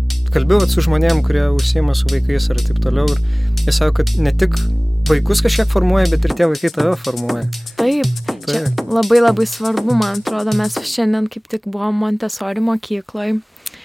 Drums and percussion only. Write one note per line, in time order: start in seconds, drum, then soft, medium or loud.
0.10 open hi-hat loud
0.60 open hi-hat loud
1.10 open hi-hat loud
1.59 open hi-hat loud
2.09 open hi-hat loud
2.58 open hi-hat medium
3.08 open hi-hat medium
3.57 open hi-hat loud
4.07 open hi-hat loud
4.57 open hi-hat loud
5.06 open hi-hat loud
5.56 open hi-hat loud
6.05 open hi-hat loud
6.30 kick loud
6.30 shaker medium
6.43 shaker soft
6.55 open hi-hat loud
6.67 shaker medium
6.80 kick loud
6.80 mid tom medium
6.80 shaker medium
6.92 shaker soft
7.04 open hi-hat loud
7.17 shaker medium
7.29 kick loud
7.29 shaker medium
7.42 mid tom medium
7.42 shaker soft
7.54 open hi-hat loud
7.67 shaker medium
7.79 kick loud
7.79 shaker medium
7.91 shaker soft
8.04 mid tom medium
8.04 open hi-hat loud
8.16 shaker medium
8.28 kick loud
8.28 shaker medium
8.41 shaker soft
8.53 open hi-hat loud
8.66 mid tom medium
8.66 shaker medium
8.78 kick loud
8.78 shaker medium
8.91 shaker soft
9.03 open hi-hat loud
9.15 shaker medium
9.28 kick loud
9.28 mid tom medium
9.28 shaker medium
9.40 shaker soft
9.52 open hi-hat loud
9.65 shaker medium
9.77 kick loud
9.77 shaker medium
9.90 mid tom medium
9.90 shaker soft
10.02 open hi-hat loud
10.15 shaker medium
10.27 kick loud
10.27 shaker medium
10.39 shaker soft
10.52 mid tom medium
10.52 open hi-hat loud
10.64 shaker medium
10.76 kick loud
10.76 shaker medium
10.89 shaker soft